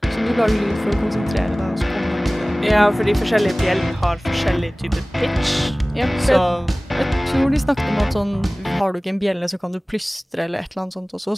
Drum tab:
CC |----------------|----------------|x---------------|----------------|
SD |----o-----------|----o-------o-oo|------------o---|------------o---|
T2 |----------oo----|----------oo----|--o-------------|--o-------------|
FT |o-o---o-o--o-oo-|o-o---o-o--o----|o-o---o--o--o---|o-o---o--o--o---|
BD |o---o---o---o---|o---o---o---o---|o---o---o---o---|o---o---o---o---|

CC |----------------|
SD |------------o---|
T2 |--o-------------|
FT |o-o---o--o--o---|
BD |o---o---o---o---|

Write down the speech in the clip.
Så du lager lyd for å konsentrere deg og så komme inn i det. ja, for de forskjellige bjellene har forskjellig type pitch. ja, Så jeg, ja. Jeg tror de snakket om at sånn, har du ikke en bjelle, så kan du plystre eller et eller annet sånt også.